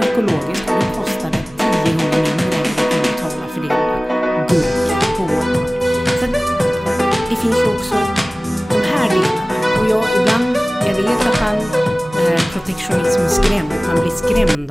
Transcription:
Already playing: ambient pad G3 B3 E4 A4
0.01 grand piano B3 E4 G4 B4, snare
0.28 ambient pad F#3 B3 D#4 B4, grand piano B3 D#4 F#4 B4, kick, snare
0.41 closed hi-hat
0.54 snare
0.67 grand piano B3 D#4 F#4 A4, closed hi-hat
0.81 kick, snare
0.94 closed hi-hat
1.07 snare
1.20 closed hi-hat
1.33 kick, snare
1.46 closed hi-hat
1.59 grand piano B3 D#4 F#4 A4, snare
1.72 snare, closed hi-hat
1.86 kick, snare
1.99 grand piano B3 D#4 F#4 B4, snare, closed hi-hat
2.12 grand piano B3 D#4 F#4 B4, snare
2.25 snare, closed hi-hat
2.38 grand piano B3 D#4 F#4 B4, kick, snare, shaker
2.52 snare, closed hi-hat, shaker
2.65 snare, open hi-hat, shaker
2.77 grand piano B3 D#4 F#4 B4, snare, closed hi-hat, shaker
2.91 snare, shaker
3.04 snare, closed hi-hat, shaker
3.17 open hi-hat, shaker
3.30 closed hi-hat, shaker
3.70 grand piano B3 D#4 F#4 A4 F#5
3.96 grand piano D#5
4.09 grand piano B3 D#4 F#4 B4
4.23 grand piano B3 D#4 F#4 B4
4.49 ambient pad E3 G3 B3 G4, grand piano G3 B3 E4 G4 B4, digital synth lead B4, kick, crash, shaker
4.62 sub bass E2, grand piano G3 B3 E4 G4 B4, closed hi-hat, shaker
4.75 sub bass E2, open hi-hat, shaker
4.89 digital synth lead G4, closed hi-hat, shaker
5.02 digital synth lead A4, kick, snare, clap, shaker
5.15 closed hi-hat, shaker
5.28 sub bass E2, grand piano G3 B3 E4 G4 B4, open hi-hat, shaker
5.41 digital synth lead B4, closed hi-hat, shaker
5.54 kick, shaker
5.67 closed hi-hat, shaker
5.81 sub bass E2, digital synth lead B4, open hi-hat, shaker
5.94 sub bass E2, closed hi-hat, shaker
6.07 digital synth lead B4, kick, snare, clap, shaker
6.21 closed hi-hat, shaker
6.33 sub bass E2, digital synth lead D5, open hi-hat, shaker
6.47 closed hi-hat, shaker
6.59 grand piano G3 B3 E4 G4 B4, digital synth lead B4, ambient pad F#5, kick, shaker
6.73 sub bass E2, closed hi-hat, shaker
6.86 sub bass E2, grand piano G3 B3 E4 G4 B4, open hi-hat, shaker
6.99 grand piano G3 B3 E4 G4 B4, digital synth lead G4, closed hi-hat, shaker
7.12 digital synth lead A4, kick, snare, clap, shaker
7.26 closed hi-hat, shaker
7.39 sub bass E2, open hi-hat, shaker
7.52 digital synth lead B4, closed hi-hat, shaker
7.65 kick, shaker
7.78 closed hi-hat, shaker
7.91 sub bass E2, digital synth lead G4, open hi-hat, shaker
8.04 sub bass E2, closed hi-hat, shaker
8.18 kick, snare, clap, shaker
8.31 closed hi-hat, shaker
8.44 sub bass E2, open hi-hat, shaker
8.57 closed hi-hat, shaker
8.70 ambient pad D#3 F#3, grand piano F#3 B3 D#4 F#4 B4, digital synth lead B4, kick, shaker
8.83 sub bass B1, grand piano F#3 B3 D#4 F#4 B4, closed hi-hat, shaker
8.97 sub bass B1, open hi-hat, shaker
9.10 digital synth lead F#4, closed hi-hat, shaker
9.23 digital synth lead A4, kick, snare, clap, shaker
9.36 closed hi-hat, shaker
9.49 sub bass B1, grand piano F#3 B3 D#4 F#4 B4, open hi-hat, shaker
9.62 digital synth lead B4, closed hi-hat, shaker
9.76 kick, shaker
9.89 closed hi-hat, shaker
10.01 sub bass B1, digital synth lead B4, open hi-hat, shaker
10.15 sub bass B1, closed hi-hat, shaker
10.28 digital synth lead B4, kick, snare, clap, shaker
10.42 closed hi-hat, shaker
10.54 sub bass B1, digital synth lead D5, open hi-hat, shaker
10.68 closed hi-hat, shaker
10.80 grand piano F#3 B3 D#4 F#4 B4, digital synth lead D#5, kick, shaker
10.94 sub bass B1, closed hi-hat, shaker
11.06 sub bass B1, grand piano F#3 B3 D#4 F#4 A4, open hi-hat, shaker
11.20 grand piano F#3 B3 D#4 F#4 B4, digital synth lead B4, clap, closed hi-hat, shaker
11.34 digital synth lead D#5, kick, snare, clap, shaker
11.47 closed hi-hat, shaker
11.60 sub bass B1, open hi-hat, shaker
11.73 digital synth lead B4, closed hi-hat, shaker
11.86 kick, shaker
11.99 closed hi-hat, shaker
12.13 sub bass B1, digital synth lead B4, open hi-hat, shaker
12.26 sub bass B1, closed hi-hat, shaker
12.38 kick, snare, clap, shaker
12.52 closed hi-hat, shaker
12.65 sub bass B1, open hi-hat, shaker
12.78 closed hi-hat, shaker
12.91 ambient pad E3 G3 B3 G4, grand piano G3 B3 E4 G4 B4, digital synth lead B4, kick, shaker
13.04 sub bass E2, grand piano G3 B3 E4 G4 B4, closed hi-hat, shaker
13.18 sub bass E2, open hi-hat, shaker
13.31 digital synth lead G4, closed hi-hat, shaker
13.44 digital synth lead A4, kick, snare, clap, shaker
13.57 closed hi-hat, shaker
13.70 sub bass E2, grand piano G3 B3 E4 G4 B4, open hi-hat, shaker
13.83 digital synth lead B4, closed hi-hat, shaker
13.96 kick, shaker
14.10 closed hi-hat, shaker
14.23 sub bass E2, digital synth lead B4, open hi-hat, shaker
14.36 sub bass E2, closed hi-hat, shaker
14.49 digital synth lead B4, kick, snare, clap, shaker

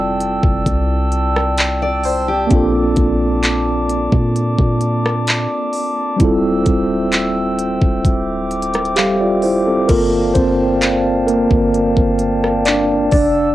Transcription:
Already playing: 808-style bass F1, tine electric piano G3 C4 E4 F4 A4, glass harmonica D5 G5 A5 E6
0.21 closed hi-hat
0.43 808-style bass F1, kick
0.66 808-style bass C2, kick, closed hi-hat
1.12 closed hi-hat
1.36 cross-stick
1.58 clap, closed hi-hat
1.82 steel-string acoustic guitar D5
2.04 steel-string acoustic guitar C5, open hi-hat
2.28 steel-string acoustic guitar G4
2.47 tine electric piano A#3 C4, glass harmonica A#3 A5 D6, kick, closed hi-hat
2.51 808-style bass A#1, tine electric piano D4 F4
2.55 tine electric piano A4
2.96 808-style bass A#1, kick, closed hi-hat
3.43 clap, closed hi-hat
3.89 closed hi-hat
4.12 808-style bass A#2, kick
4.36 closed hi-hat
4.58 808-style bass A#2, kick
4.81 closed hi-hat
5.06 cross-stick
5.27 clap, closed hi-hat
5.73 open hi-hat
6.16 808-style bass D1, tine electric piano G3 C4 E4, glass harmonica C5 E5 G5 E6, kick, closed hi-hat
6.22 tine electric piano F4 A4
6.66 808-style bass D1, kick, closed hi-hat
7.12 clap, closed hi-hat
7.59 closed hi-hat
7.82 808-style bass D1, kick
8.05 808-style bass D1, glass harmonica D6, kick, closed hi-hat
8.51 closed hi-hat
8.62 closed hi-hat
8.74 cross-stick, closed hi-hat
8.85 closed hi-hat
8.96 tine electric piano G3 G4 A4 F5, clap, closed hi-hat
9.21 tine electric piano F4 D5
9.42 tine electric piano E4 C5, open hi-hat
9.67 tine electric piano C4 A4
9.88 808-style bass G1, tine electric piano A#3 F4 A4 A#4, glass harmonica D5 F5 G5 A5, kick, closed hi-hat, crash
10.34 808-style bass G1, tine electric piano C4 C5, kick, closed hi-hat
10.82 clap, closed hi-hat
11.27 tine electric piano A#3 A#4, closed hi-hat
11.51 808-style bass G1, kick
11.74 closed hi-hat
11.97 808-style bass G1, kick
12.19 closed hi-hat
12.44 cross-stick
12.65 tine electric piano D4 D5, clap, closed hi-hat
13.11 808-style bass F1, tine electric piano D4 D5, glass harmonica E6, kick, open hi-hat

